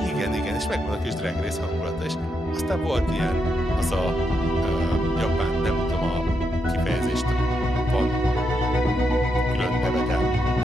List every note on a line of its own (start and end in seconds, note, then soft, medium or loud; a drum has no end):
0.00 0.95 D2 soft
0.00 0.08 D2 medium
0.00 0.99 A3 medium
0.00 0.95 D4 soft
0.00 0.98 D4 medium
0.00 0.95 F#4 soft
0.00 0.99 F#4 medium
0.00 0.99 D5 medium
0.00 0.98 A5 medium
0.13 0.20 D3 soft
0.26 0.33 D2 soft
0.37 0.45 D2 medium
0.50 0.57 D2 soft
0.62 0.70 D2 medium
0.75 0.82 D2 medium
0.87 0.94 D2 medium
0.98 2.43 E2 soft
0.98 1.06 E2 medium
0.98 2.96 E3 medium
0.98 2.72 B3 soft
0.98 2.94 B3 medium
0.98 2.72 G4 soft
0.98 2.96 G4 medium
0.98 2.95 B4 medium
0.98 2.43 E5 medium
1.11 1.18 E3 medium
1.23 1.31 E3 soft
1.35 1.43 E2 medium
1.47 1.55 E2 soft
1.60 1.67 E2 soft
1.72 1.80 E2 medium
1.85 1.92 E2 soft
1.97 2.04 E2 medium
2.09 2.16 E3 medium
2.21 2.29 E2 soft
2.34 2.41 E2 medium
2.46 2.53 E2 soft
2.46 2.92 D#4 medium
2.59 2.66 E2 medium
2.71 2.78 E2 medium
2.83 2.90 E2 medium
2.95 6.90 E1 medium
2.95 3.02 E2 medium
2.95 3.00 E2 soft
2.95 6.85 B3 medium
2.95 6.85 B3 soft
2.95 3.19 E4 medium
2.95 6.85 E4 soft
2.95 3.01 E4 medium
2.95 6.85 E4 medium
2.95 6.85 B4 medium
2.95 3.00 E5 soft
2.95 6.85 B5 soft
2.95 taiko medium
3.07 3.12 E2 soft
3.07 3.15 E3 medium
3.07 3.13 E4 soft
3.07 3.13 E5 soft
3.19 3.25 E2 soft
3.19 3.27 E3 medium
3.19 3.25 E4 soft
3.19 3.94 F#4 medium
3.19 3.25 E5 soft
3.19 4.63 F#5 soft
3.19 4.63 F#6 soft
3.31 3.39 E2 medium
3.31 3.37 E2 medium
3.31 3.38 E4 medium
3.31 3.37 E5 medium
3.44 3.51 E2 soft
3.44 3.50 E2 soft
3.44 3.50 E4 soft
3.44 3.50 E5 soft
3.56 3.64 E2 medium
3.56 3.62 E2 soft
3.56 3.62 E4 soft
3.56 3.62 E5 soft
3.68 3.76 E2 medium
3.68 3.74 E2 medium
3.68 3.74 E4 medium
3.68 3.73 E5 soft
3.68 taiko medium
3.81 3.88 E2 soft
3.81 3.86 E2 soft
3.81 3.87 E4 soft
3.81 3.86 E5 soft
3.93 4.01 E2 medium
3.93 3.99 E2 medium
3.93 3.98 E4 soft
3.93 4.90 G4 medium
3.93 3.99 E5 soft
4.06 4.11 E2 soft
4.06 4.13 E3 medium
4.06 4.11 E4 soft
4.06 4.11 E5 soft
4.18 4.25 E2 medium
4.18 4.23 E2 soft
4.18 4.23 E4 soft
4.18 4.23 E5 soft
4.30 4.37 E2 medium
4.30 4.36 E2 soft
4.30 4.35 E4 medium
4.30 4.35 E5 medium
4.30 taiko medium
4.42 4.50 E2 soft
4.42 4.48 E2 soft
4.42 4.48 E4 soft
4.42 4.47 E5 soft
4.55 4.62 E2 medium
4.55 4.60 E2 soft
4.55 4.60 E4 soft
4.55 4.60 E5 soft
4.67 4.74 E2 medium
4.67 4.73 E2 medium
4.67 4.72 E4 medium
4.67 4.72 E5 medium
4.79 4.87 E2 medium
4.79 4.85 E2 soft
4.79 4.85 E4 soft
4.79 4.84 E5 soft
4.91 4.99 E2 medium
4.91 4.97 E2 medium
4.91 4.97 E4 soft
4.91 5.88 G4 medium
4.91 4.96 E5 soft
4.91 taiko medium
5.03 5.09 E2 soft
5.03 5.11 E3 medium
5.03 5.09 E4 soft
5.03 5.08 E5 soft
5.16 5.22 E2 soft
5.16 5.23 E3 medium
5.16 5.21 E4 soft
5.16 5.21 E5 soft
5.16 6.60 E5 soft
5.16 6.60 E6 soft
5.27 5.36 E2 medium
5.27 5.34 E2 medium
5.27 5.34 E4 medium
5.27 5.33 E5 soft
5.40 5.48 E2 soft
5.40 5.46 E2 soft
5.40 5.46 E4 soft
5.40 5.46 E5 soft
5.53 5.60 E2 medium
5.53 5.58 E2 soft
5.53 5.58 E4 soft
5.53 5.58 E5 soft
5.65 5.72 E2 medium
5.65 5.71 E2 medium
5.65 5.71 E4 medium
5.65 5.70 E5 medium
5.65 taiko medium
5.77 5.85 E2 soft
5.77 5.83 E2 soft
5.77 5.83 E4 soft
5.77 5.82 E5 soft
5.89 5.97 E2 medium
5.89 5.95 E2 medium
5.89 5.95 E4 medium
5.89 6.40 E4 medium
5.89 5.94 E5 medium
6.02 6.07 E2 soft
6.02 6.09 E3 medium
6.02 6.08 E4 soft
6.02 6.07 E5 soft
6.14 6.22 E2 medium
6.14 6.19 E2 soft
6.14 6.20 E4 medium
6.14 6.20 E5 soft
6.26 6.34 E2 medium
6.26 6.32 E2 medium
6.26 6.32 E4 medium
6.26 6.32 E5 medium
6.26 taiko medium
6.39 6.47 E2 soft
6.39 6.44 E2 soft
6.39 6.45 E4 soft
6.39 6.45 E5 medium
6.51 6.59 E2 medium
6.51 6.57 E2 soft
6.51 6.57 E4 soft
6.51 6.57 E5 soft
6.64 6.71 E2 medium
6.64 6.69 E2 medium
6.64 6.69 E4 medium
6.64 6.69 E5 medium
6.64 8.08 F#5 soft
6.64 8.08 F#6 soft
6.76 6.84 E2 medium
6.76 6.81 E2 soft
6.76 6.81 E4 soft
6.76 6.82 E5 medium
6.88 10.63 B1 medium
6.88 6.94 B1 medium
6.88 6.96 B2 medium
6.88 10.63 B3 soft
6.88 10.63 B3 medium
6.88 10.63 D#4 medium
6.88 10.63 D#4 soft
6.88 6.94 D#4 medium
6.88 7.83 F#4 medium
6.88 10.63 F#4 medium
6.88 10.63 B4 medium
6.88 6.94 F#5 medium
6.88 10.63 B5 medium
6.88 taiko medium
7.01 7.06 B1 soft
7.01 7.08 B3 medium
7.01 7.06 D#4 soft
7.01 7.07 F#5 soft
7.13 7.19 B1 soft
7.13 7.21 B3 medium
7.13 7.18 D#4 soft
7.13 7.19 F#5 soft
7.25 7.31 B1 medium
7.25 7.33 B2 medium
7.25 7.31 D#4 medium
7.25 7.30 F#5 medium
7.38 7.43 B1 soft
7.38 7.45 B2 soft
7.38 7.43 D#4 soft
7.38 7.43 F#5 soft
7.50 7.55 B1 soft
7.50 7.57 B2 soft
7.50 7.55 D#4 soft
7.50 7.55 F#5 soft
7.62 7.67 B1 medium
7.62 7.69 B2 medium
7.62 7.68 D#4 medium
7.62 7.67 F#5 medium
7.62 taiko medium
7.75 7.80 B1 soft
7.75 7.82 B2 medium
7.75 7.80 D#4 medium
7.75 7.80 F#5 soft
7.87 7.93 B1 medium
7.87 7.94 B2 medium
7.87 7.93 D#4 medium
7.87 8.35 F#4 medium
7.87 7.92 F#5 medium
7.99 8.05 B1 soft
7.99 8.07 B3 medium
7.99 8.05 D#4 medium
7.99 8.04 F#5 soft
8.12 8.18 B1 soft
8.12 8.19 B2 medium
8.12 8.17 D#4 medium
8.12 8.17 F#5 soft
8.24 8.30 B1 medium
8.24 8.31 B2 medium
8.24 8.29 D#4 medium
8.24 8.29 F#5 medium
8.24 taiko medium
8.36 8.42 B1 soft
8.36 8.43 B2 medium
8.36 8.42 D#4 medium
8.36 8.73 A4 medium
8.36 8.41 F#5 medium
8.36 9.80 B5 medium
8.48 8.54 B1 soft
8.48 8.56 B2 medium
8.48 8.54 D#4 medium
8.48 8.53 F#5 medium
8.61 8.67 B1 medium
8.61 8.68 B2 medium
8.61 8.67 D#4 medium
8.61 8.66 F#5 medium
8.73 8.79 B1 soft
8.73 8.80 B2 medium
8.73 8.79 D#4 medium
8.73 9.84 B4 medium
8.73 8.78 F#5 soft
8.85 8.91 B1 medium
8.85 8.92 B2 medium
8.85 8.91 D#4 medium
8.85 8.91 F#5 medium
8.85 taiko medium
8.97 9.04 B1 soft
8.97 9.05 B3 medium
8.97 9.03 D#4 medium
8.97 9.03 F#5 medium
9.09 9.16 B1 medium
9.09 9.17 B3 medium
9.09 9.15 D#4 soft
9.09 9.15 F#5 soft
9.09 10.54 A5 medium
9.21 9.28 B1 medium
9.21 9.29 B2 medium
9.21 9.27 D#4 medium
9.21 9.28 F#5 medium
9.34 9.40 B1 soft
9.34 9.41 B2 medium
9.34 9.40 D#4 soft
9.34 9.39 F#5 medium
9.46 9.52 B1 soft
9.46 9.54 B2 medium
9.46 9.53 D#4 soft
9.46 9.52 F#5 soft
9.58 9.65 B1 medium
9.58 9.66 B2 medium
9.58 9.65 D#4 medium
9.58 9.65 F#5 medium
9.58 taiko medium
9.71 9.77 B1 soft
9.71 9.78 B2 medium
9.71 9.78 D#4 soft
9.71 9.76 F#5 soft
9.83 9.89 B1 medium
9.83 9.91 B2 medium
9.83 9.90 D#4 medium
9.83 10.08 F#4 medium
9.83 9.89 F#5 medium
9.95 10.02 B1 soft
9.95 10.03 B3 medium
9.95 10.02 D#4 medium
9.95 10.01 F#5 medium
10.08 10.14 B1 soft
10.08 10.15 B2 medium
10.08 10.14 D#4 medium
10.08 10.63 F#4 medium
10.08 10.14 F#5 soft
10.20 10.26 B1 medium
10.20 10.28 B2 medium
10.20 10.26 D#4 medium
10.20 10.26 F#5 medium
10.20 taiko medium
10.32 10.38 B1 medium
10.32 10.40 B2 medium
10.32 10.38 D#4 medium
10.32 10.38 F#5 medium
10.32 taiko low-mid medium
10.44 10.51 B1 medium
10.44 10.52 B2 medium
10.44 10.50 D#4 medium
10.44 10.51 F#5 medium
10.44 taiko low-mid medium
10.56 10.63 B1 medium
10.56 10.63 B2 medium
10.56 10.63 D#4 medium
10.56 10.63 F#5 medium
10.56 taiko high medium